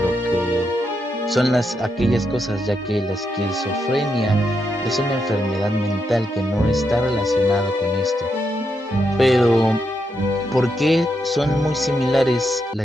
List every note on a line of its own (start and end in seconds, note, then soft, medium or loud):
0.00 0.65 A#1 medium
0.00 0.66 A#2 soft
0.00 0.31 D4 soft
0.00 0.84 A#4 medium
0.00 1.94 D5 soft
0.04 0.32 A#3 soft
0.32 0.59 D4 soft
0.60 0.88 F4 soft
0.86 1.14 D4 soft
0.86 1.99 G#4 medium
1.15 1.43 A#3 soft
1.44 1.71 F3 soft
1.71 1.98 A#3 soft
1.99 2.90 G1 medium
1.99 2.90 G2 medium
1.99 2.25 A#3 soft
1.99 2.26 C#4 soft
1.99 6.60 D#5 soft
2.27 2.55 C#4 soft
2.55 2.83 D#4 soft
2.83 3.11 G4 soft
3.11 3.41 D#4 soft
3.11 4.23 G4 medium
3.41 3.70 C#4 soft
3.69 3.98 A#3 soft
3.99 4.27 C#4 soft
4.27 5.19 G#1 medium
4.27 5.19 G#2 medium
4.27 5.97 C4 soft
4.27 5.40 F4 medium
4.58 4.85 D#4 soft
4.84 5.12 G4 soft
5.12 5.40 G#4 soft
5.41 6.57 D#4 medium
5.41 5.70 G4 soft
5.69 5.99 D#4 soft
5.98 6.29 C4 soft
6.27 6.58 D#4 soft
6.57 7.54 D2 medium
6.57 7.54 D2 soft
6.57 6.86 A3 soft
6.57 8.31 B4 medium
6.57 8.89 D5 soft
6.86 7.16 C4 soft
7.16 7.46 D4 soft
7.45 7.75 F#4 soft
7.73 8.03 D4 soft
8.03 8.33 C4 soft
8.32 8.63 A3 soft
8.32 8.92 A4 soft
8.61 8.92 C4 soft
8.91 9.93 G1 soft
8.91 9.93 G2 soft
8.91 9.21 G3 soft
8.91 10.16 G4 medium
8.91 10.15 D#5 soft
9.21 9.53 C4 soft
9.52 9.84 D#4 soft
9.83 10.15 G4 soft
10.14 11.22 G1 soft
10.14 11.22 G2 soft
10.14 10.45 G3 soft
10.14 10.77 D4 soft
10.14 11.43 B4 medium
10.14 12.74 G5 soft
10.45 10.78 B3 soft
10.78 11.12 D4 soft
11.12 11.46 G4 soft
11.45 12.54 C2 soft
11.45 12.55 C3 soft
11.45 11.77 G3 soft
11.45 12.10 D#4 soft
11.45 12.74 B4 medium
11.79 12.12 C4 soft
12.12 12.45 D#4 soft
12.44 12.74 G4 soft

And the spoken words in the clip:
lo que son las aquellas cosas, ya que la esquizofrenia es una enfermedad mental que no está relacionada con esto. Pero, ¿por qué son muy similares la